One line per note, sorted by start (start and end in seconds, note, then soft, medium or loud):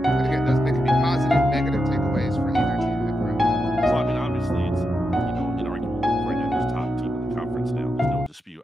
0.04 1.28 C2 medium
0.04 0.89 F#5 medium
0.28 0.61 D#4 soft
0.48 0.82 C3 soft
0.70 0.91 A#2 soft
0.88 1.24 C3 soft
0.88 1.31 G#5 medium
1.12 1.33 D#4 soft
1.31 2.55 C#2 medium
1.31 2.57 F5 medium
1.54 1.87 C#4 soft
1.74 2.08 G#2 soft
1.95 2.16 F#2 soft
2.16 2.50 G#2 soft
2.37 2.58 C#4 soft
2.55 3.82 A#1 soft
2.55 3.42 F#5 medium
2.78 3.13 E4 soft
3.00 3.34 A#2 soft
3.21 3.43 G#2 soft
3.40 3.77 A#2 soft
3.40 3.77 G#5 medium
3.64 3.86 E4 soft
3.78 3.85 F5 medium
3.83 5.11 B1 medium
3.83 5.14 D#5 medium
4.07 4.41 D#4 soft
4.28 4.62 F#2 soft
4.50 4.71 F2 soft
4.71 5.06 F#2 soft
4.93 5.15 D#4 soft
5.13 6.50 A#1 soft
5.13 6.05 F#5 medium
5.38 5.74 C#4 soft
5.60 5.96 A#2 soft
5.83 6.06 G#2 soft
6.03 6.44 A#2 soft
6.03 6.53 G#5 medium
6.29 6.54 C#4 soft
6.52 7.98 B1 soft
6.52 8.01 F#5 medium
6.80 7.19 D#4 soft
7.05 7.43 B2 soft
7.28 7.52 A#2 soft
7.52 7.92 B2 soft
7.76 8.02 D#4 soft
7.99 8.26 C#2 soft
7.99 8.26 F5 medium